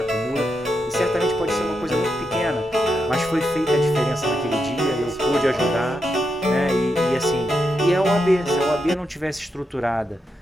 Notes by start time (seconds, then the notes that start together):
Already playing: A2
0.09 C#5 E5
0.36 B2 B4 D5
0.65 A4 C#5
0.94 A2 G#4 B4
1.20 F#4 A4
1.48 G#2 G#4 B4
1.89 B2 A4 C#5
2.04 G#4 B4
2.31 A2 E4 A4
2.73 A3 E4 G#4
2.86 F#4 A4
3.13 E3 G#4 C#5
3.41 G#4 B4
3.67 D3 F#4 A4
3.95 E4 G#4
4.22 C#3 D4 F#4
4.52 C#4 E4
4.78 D#3 D#4 F#4
5.20 D#4 F#4 A4
5.34 E4 G#4
5.59 E3 D4 F#4
6.02 C#4 E4
6.14 D4 F#4
6.42 F#3 A4 D5
6.69 A4 C#5
6.96 E3 G#4 B4
7.22 F#4 A4
7.49 D3 E4 G#4
7.79 D4 F#4
8.05 F3 F4 G#4
8.46 C#3 F#4 A4
8.61 F4 G#4
8.88 F#3 C#4 F#4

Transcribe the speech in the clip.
acumula. E certamente pode ser uma coisa muito pequena, É. mas foi feita a diferença naquele dia, É, eu pude memórias. ajudar, né? E, e assim, e a OAB, se a OAB não tivesse estruturada